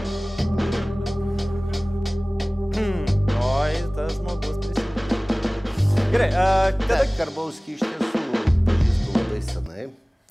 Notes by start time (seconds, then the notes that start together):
Already playing: E1 G3 G4
0.05 open hi-hat
0.38 E1, closed hi-hat
0.58 snare
0.72 snare, closed hi-hat
1.06 closed hi-hat
1.39 closed hi-hat
1.73 closed hi-hat
2.06 closed hi-hat
2.40 closed hi-hat
2.73 closed hi-hat
3.07 G1, closed hi-hat
3.28 snare
3.41 open hi-hat
3.74 closed hi-hat
4.09 closed hi-hat
4.28 closed hi-hat
4.42 closed hi-hat
4.62 closed hi-hat
4.76 snare, closed hi-hat
4.96 snare
5.10 snare, closed hi-hat
5.29 snare, closed hi-hat
5.43 snare, closed hi-hat
5.65 snare
5.77 G1, closed hi-hat
5.97 snare, closed hi-hat
6.13 snare
6.31 closed hi-hat
6.45 open hi-hat
6.64 closed hi-hat
6.79 snare
6.98 open hi-hat
7.81 snare
8.00 snare
8.14 snare
8.33 snare
8.47 E1, kick, closed hi-hat
8.67 snare
8.81 kick, open hi-hat
9.01 B1
9.15 snare, closed hi-hat
9.48 closed hi-hat